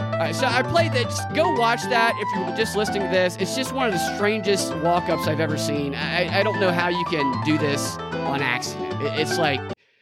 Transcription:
Already playing: steel-string acoustic guitar A2
0.00 mandolin D5
0.13 mandolin E5
0.24 steel-string acoustic guitar E3 A3 C4 E4, mandolin D5
0.38 steel-string acoustic guitar C4 E4, mandolin B4
0.50 steel-string acoustic guitar B2, mandolin C5
0.64 mandolin D5
0.77 steel-string acoustic guitar A2, mandolin E5
0.92 mandolin C#5
1.03 steel-string acoustic guitar G2, mandolin D5
1.18 mandolin G5
1.29 steel-string acoustic guitar D3 G3 B3 G4
1.44 mandolin A#5
1.56 steel-string acoustic guitar D3, mandolin B5
1.69 mandolin G5
1.82 steel-string acoustic guitar D3 G3 B3 G4, mandolin A5
1.95 steel-string acoustic guitar B3 G4, mandolin B5
2.07 steel-string acoustic guitar A2, mandolin C6
2.21 mandolin B5
2.33 steel-string acoustic guitar E3 A3 C4 E4, mandolin A5
2.47 steel-string acoustic guitar C4 E4, mandolin G5
2.59 steel-string acoustic guitar E2, mandolin A5
2.74 mandolin G5
2.86 steel-string acoustic guitar E3 A3 C4 E4, mandolin F#5
3.00 steel-string acoustic guitar C4 E4, mandolin A5
3.14 steel-string acoustic guitar A2
3.39 steel-string acoustic guitar E3 A3 C4 E4
3.53 steel-string acoustic guitar C4 E4
3.66 steel-string acoustic guitar E2, mandolin C5
3.80 mandolin E5
3.92 steel-string acoustic guitar E3 A3 C4 E4, mandolin G5
4.06 steel-string acoustic guitar C4 E4, mandolin F#5
4.19 steel-string acoustic guitar A2, mandolin E5
4.45 steel-string acoustic guitar E3 A3 C4 E4
4.59 steel-string acoustic guitar C4 E4, mandolin D5
4.71 steel-string acoustic guitar E2, mandolin C5
4.85 mandolin E5
4.97 steel-string acoustic guitar E3 A3 C4 E4, mandolin A5
5.10 steel-string acoustic guitar C4 E4, mandolin C6
5.23 steel-string acoustic guitar A2, mandolin C5
5.49 steel-string acoustic guitar E3 A3 C4 E4
5.75 steel-string acoustic guitar E2
6.01 steel-string acoustic guitar E3 A3 C4 E4
6.28 steel-string acoustic guitar A2, mandolin C6
6.42 mandolin B5
6.54 steel-string acoustic guitar E3 A3 C4 E4, mandolin A5
6.68 steel-string acoustic guitar C4 E4, mandolin G5
6.80 steel-string acoustic guitar E2, mandolin A5
6.95 mandolin B5
7.06 steel-string acoustic guitar E3 A3 C4 E4, mandolin D6
7.20 mandolin B5
7.33 steel-string acoustic guitar A2, mandolin C6
7.42 mandolin A5
7.50 mandolin E5
7.59 steel-string acoustic guitar E3 A3 C4 E4, mandolin C5
7.73 steel-string acoustic guitar C4 E4, mandolin D5
7.85 steel-string acoustic guitar E2, mandolin C5
7.99 mandolin A4
8.11 steel-string acoustic guitar E3 A3 C4 E4, mandolin B4
8.26 steel-string acoustic guitar C4 E4, mandolin G#4
8.38 steel-string acoustic guitar D3, mandolin A4
8.53 mandolin F#4
8.65 steel-string acoustic guitar D3 A3 D4 F#4
8.79 steel-string acoustic guitar D4 F#4
8.91 steel-string acoustic guitar A2, mandolin D5
9.05 mandolin E5
9.17 steel-string acoustic guitar D3 A3 D4 F#4, mandolin F#5
9.31 steel-string acoustic guitar D4 F#4, mandolin G5
9.43 steel-string acoustic guitar G2, mandolin F#5
9.57 mandolin A4
9.69 steel-string acoustic guitar D3 G3 B3, mandolin D5

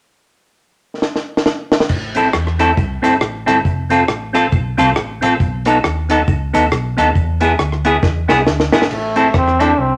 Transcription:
1.02 snare
1.16 snare
1.37 snare
1.46 snare
1.72 snare
1.80 snare
1.89 fingered electric bass A1, kick, crash, cabasa
2.15 tonewheel organ C4 E4 A4, clean electric guitar C4 E4 A4, closed hi-hat, cabasa
2.33 fingered electric bass E2, muted clean electric guitar stroke, cross-stick, cabasa
2.47 cross-stick
2.59 tonewheel organ C4 E4 A4, clean electric guitar C4 E4 A4, closed hi-hat, cabasa
2.77 fingered electric bass C2, tonewheel organ E4 A4, kick, cabasa
3.02 fingered electric bass G1, tonewheel organ C4 E4 A4, clean electric guitar C4 E4 A4, closed hi-hat, cabasa
3.21 fingered electric bass A1, cross-stick, cabasa
3.46 fingered electric bass G1, clean electric guitar C4 E4 A4, tonewheel organ C4 E4 A4, closed hi-hat, cabasa
3.65 fingered electric bass F1, kick, cabasa
3.90 tonewheel organ C4 F4 A4, clean electric guitar C4 F4 A4, closed hi-hat, cabasa
4.08 fingered electric bass A1, muted clean electric guitar stroke, cross-stick, cabasa
4.33 tonewheel organ C4 F4 A4, clean electric guitar C4 F4 A4, closed hi-hat, cabasa
4.52 fingered electric bass B1, tonewheel organ F4 A4, kick, cabasa
4.77 fingered electric bass C2, tonewheel organ C4 F4 A4, clean electric guitar C4 F4 A4, closed hi-hat, cabasa
4.96 fingered electric bass A1, cross-stick, cabasa
5.21 fingered electric bass A1, tonewheel organ C4 F4 A4, clean electric guitar C4 F4 A4, closed hi-hat, cabasa
5.40 fingered electric bass B1, kick, cabasa
5.65 tonewheel organ B3 D#4 A4, clean electric guitar B3 D#4 A4, cross-stick, closed hi-hat, cabasa
5.84 fingered electric bass D#2, muted clean electric guitar stroke, cross-stick, cabasa
6.09 tonewheel organ B3 D#4 A4, clean electric guitar B3 D#4 A4, closed hi-hat, cabasa
6.27 fingered electric bass C#2, tonewheel organ D#4 A4, kick, cabasa
6.53 fingered electric bass D#2, tonewheel organ B3 D#4 A4, clean electric guitar B3 D#4 A4, closed hi-hat, cabasa
6.71 fingered electric bass B1, cross-stick, cabasa
6.97 fingered electric bass D#2, tonewheel organ B3 D#4 A4, clean electric guitar B3 D#4 A4, closed hi-hat, cabasa
7.15 fingered electric bass E2, kick, cabasa
7.40 tonewheel organ B3 E4 G#4, clean electric guitar B3 E4 G#4, closed hi-hat, cabasa
7.59 fingered electric bass D2, muted clean electric guitar stroke, cross-stick, cabasa
7.72 cross-stick
7.85 tonewheel organ B3 E4 G#4, clean electric guitar B3 E4 G#4, closed hi-hat, cabasa
8.02 fingered electric bass E2, tonewheel organ E4 G#4, kick, snare, cabasa
8.28 fingered electric bass C2, tonewheel organ B3 E4 G#4, clean electric guitar B3 E4 G#4, snare, cabasa
8.47 fingered electric bass D2, snare, cabasa
8.60 snare
8.72 fingered electric bass G#1, tonewheel organ B3 E4 G#4, clean electric guitar B3 E4 G#4, snare, cabasa
8.82 snare
8.91 fingered electric bass A1, trombone A3, crash
9.16 tonewheel organ C4 E4 A4, clean electric guitar C4 E4 A4, closed hi-hat
9.34 fingered electric bass E2, trombone C4, tonewheel organ E4 A4, muted clean electric guitar stroke, kick, cross-stick
9.48 cross-stick
9.59 clean electric guitar C4 E4 A4, tonewheel organ C4 E4 A4, trombone D4, closed hi-hat
9.78 fingered electric bass C2, trombone C4

